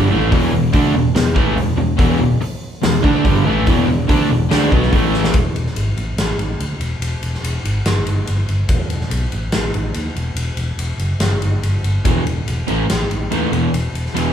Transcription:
Already playing: G2 D3 G3
0.11 A1 A2 E3 A3
0.32 E1 E2 B2 E3, kick, open hi-hat
0.52 E1 E2 B2
0.72 D2 D3 A3 D4, kick, open hi-hat
0.93 E1 E2 B2
1.14 E1 E2 B2, snare, open hi-hat
1.35 A1 A2 E3 A3, kick
1.56 E1 E2 B2, open hi-hat
1.76 E1 E2 B2
1.97 E1 E2 B2 E3, kick, open hi-hat
2.19 E1 E2 B2
2.41 muted overdriven electric guitar stroke, muted distorted electric guitar stroke, muted fingered electric bass stroke, open hi-hat
2.82 E1 E2 B2, snare, open hi-hat
3.02 D2 D3 A3 D4, kick
3.24 G1 G2 D3 G3, kick, open hi-hat
3.44 A1 A2 E3 A3
3.66 E1 E2 B2 E3, kick, open hi-hat
3.88 E1 E2 B2
4.08 D2 D3 A3 D4, kick, open hi-hat
4.28 E1 E2 B2
4.49 D2 D3 A3 D4, snare, open hi-hat
4.70 B1 B2 F#3 B3, kick
4.83 snare
4.92 A1 A2 E3 A3, kick, open hi-hat
5.14 snare
5.24 snare
5.34 E1, kick, ride
5.55 E1, ride
5.67 snare
5.76 G#1, ride
5.97 A1, ride
6.17 A1, snare, ride
6.38 A1, ride
6.59 D2, ride
6.80 E1, ride
7.00 E1, ride
7.22 E1, ride
7.34 snare
7.44 E1, ride
7.64 G#1, ride
7.86 G1, snare, ride
8.06 G1, ride
8.27 G1, ride
8.49 G1, ride
8.69 E1, kick, ride
8.90 E1, ride
9.01 snare
9.11 B1, ride
9.32 A1, ride
9.52 A1, snare, ride
9.74 A1, ride
9.94 D#2, ride
10.16 E1, ride
10.35 E1, ride
10.57 E1, ride
10.78 E1, ride
10.98 F#1, ride
11.20 G1, snare, ride
11.41 G1, ride
11.62 G1, ride
11.83 G1, ride
12.04 E1 E2 B2 E3, kick, ride
12.26 E1, ride
12.48 E1, ride
12.67 A1 A2 E3 A3, ride
12.89 A1, snare, ride
13.11 A1, ride
13.31 D#2 A2 E3 A3, ride
13.51 E1 E2 B2 E3, ride
13.73 E1, ride
13.93 E1, ride
14.06 snare
14.14 E1 E2 B2 E3, ride

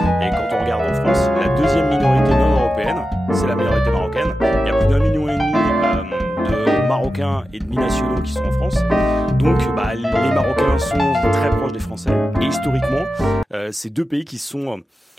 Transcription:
0.04 F2 B4 D#5 G#5
0.22 F#5
0.32 D#2 F5
0.51 B4 D5 F#5
0.60 E2
0.79 G#4 B4 E5
0.88 C#2
1.04 F#3 G#3 C#4 F4 G#4 F5
1.08 C#5
1.16 D#2
1.36 F4 F#4 C#5
1.45 C2
1.54 A#1
1.63 F#1 G#4 C#5 F5
1.73 C#2
1.91 F#5
2.00 C2 C#5 G#5
2.04 F5
2.16 A3 C#4 D#4 G#4
2.29 B1 A5
2.33 C#5 D#5
2.56 D#2 C#5 D#5 G#5
2.84 D2 F5 F#5 A#5
3.12 F#2
3.28 G2 A#3 D4 F4 A4
3.40 G2
3.59 C5
3.68 C2 D5
3.87 A#4
3.97 D2 A4
4.16 C5
4.25 A#1
4.40 A#3 C#4 E4 G4 D5
4.53 A1 E5
4.72 C#5
4.81 G1
4.85 A4
5.00 C#5
5.08 A1
5.28 F5
5.37 A#1 G5
5.53 A3 C4 D4 F4 E5
5.65 D2
5.69 D5
5.81 F5, muted upright bass stroke
5.93 D#2
6.12 C5
6.20 F2
6.37 A3 C4 D4 F4
6.49 A2 D5
6.65 A#3 D4 D#4 G4 D#5
6.76 C3
7.04 G2
7.32 F2
7.49 muted upright bass stroke
7.60 D#2
7.70 C2
7.76 A1 A3 C4 D4 G4
7.89 A#1
8.17 D2
8.36 C5
8.45 C2
8.73 A#1 D5
8.89 A3 C4 D#4 G4 D#5
9.00 A1
9.28 C2
9.44 A#3 C4 F#4 A4
9.56 D2
9.84 A2
10.04 E5
10.12 G2 A#3 D4 F4 A4 F5
10.31 D#5
10.40 D#2 D5
10.56 A#3 D4 F4 A4 C5
10.68 D2
10.72 A#4
10.77 A#1
10.81 D5
10.86 G1
10.91 F5
10.95 F2
11.00 A5
11.15 F5
11.23 G2 A#3 D4 F4 A4
11.52 A2
11.80 F2
12.07 G#2 A3 C#4 D#4 G#4
12.34 F2 A3 C4 D4 F4
12.54 F5
12.63 C2
12.82 D5
12.91 A#1
13.19 G1 A3 C4 D4 G4
13.24 A#4

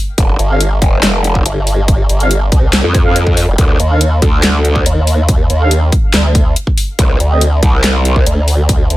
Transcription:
0.18 F1, kick, closed hi-hat
0.39 G1, closed hi-hat
0.50 C4 A4 F5
0.61 closed hi-hat
0.82 F1, kick, closed hi-hat
1.03 snare, clap, closed hi-hat
1.24 closed hi-hat
1.35 kick
1.46 G1, closed hi-hat
1.67 open hi-hat
1.88 kick, closed hi-hat
2.09 G1, closed hi-hat
2.20 C4 A4 F5, closed hi-hat
2.31 closed hi-hat
2.52 C2, kick, closed hi-hat
2.73 snare, clap, closed hi-hat
2.84 F2
2.95 kick, closed hi-hat
3.05 C4 A4 F5
3.16 closed hi-hat
3.27 kick
3.37 open hi-hat
3.48 F1
3.58 D2, kick, closed hi-hat
3.80 D#2, closed hi-hat
3.91 D4 A4 F5
4.01 closed hi-hat
4.22 D2, kick, closed hi-hat
4.43 snare, clap, closed hi-hat
4.65 closed hi-hat
4.76 kick
4.86 D#2, closed hi-hat
5.07 open hi-hat
5.29 kick, closed hi-hat
5.50 D#2, closed hi-hat
5.61 D4 A4 F5
5.71 closed hi-hat
5.92 kick, closed hi-hat
6.14 D2, snare, clap, closed hi-hat
6.35 kick, closed hi-hat
6.56 closed hi-hat
6.67 kick
6.78 open hi-hat
6.99 C2, kick, closed hi-hat
7.20 D2, closed hi-hat
7.31 C4 G4 D#5
7.41 closed hi-hat
7.63 C2, kick, closed hi-hat
7.84 snare, clap, closed hi-hat
8.05 closed hi-hat
8.16 kick
8.26 D2, closed hi-hat
8.48 open hi-hat
8.69 kick, closed hi-hat
8.90 D2, closed hi-hat

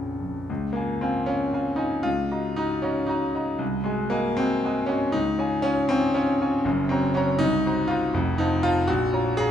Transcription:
Already playing: A#1 F2 C#3 F3 A#4
0.20 F2
0.50 C#2
0.73 A#3 F4 F5 G#5
1.01 C4 F4 F5 G#5
1.26 C#4 F4 F5 G#5
1.53 F4 F5 G#5
1.76 D#4 F4 F5 G#5
2.03 C#2 F4
2.31 F#4 D#5 A#5
2.56 D#4 F#4 D#5 A#5
2.82 C#4 F#4 D#5 A#5
3.07 D#4 F#4 D#5 A#5
3.35 F#4 D#5 A#5
3.59 C2
3.84 G#3 F#4 D#5 G#5
4.10 A#3 F#4 D#5 G#5
4.37 C4 F#4 D#5 G#5
4.65 F#4 D#5 G#5
4.86 C#4 F#4 D#5 G#5
5.12 C#2 D#4
5.38 F4 C#5 G#5
5.62 C#4 F4 C#5 G#5
5.89 C4 F4 C#5 G#5
6.14 C#4 F4 C#5 G#5
6.41 F4 C#5 G#5
6.64 F#1 F#2
6.89 C4 F#4 C#5 A#5
7.14 C#4 F#4 C#5 A#5
7.39 C2 D#4
7.66 F#4 C5 A#5
7.88 F4 F#4 C5 A#5
8.14 F1 F2
8.38 D#4 F4 C5 A5
8.63 F4 C5 A5
8.88 A#1 F#4
9.13 F4 C#5 A#5
9.37 F4 G#4 C#5 A#5

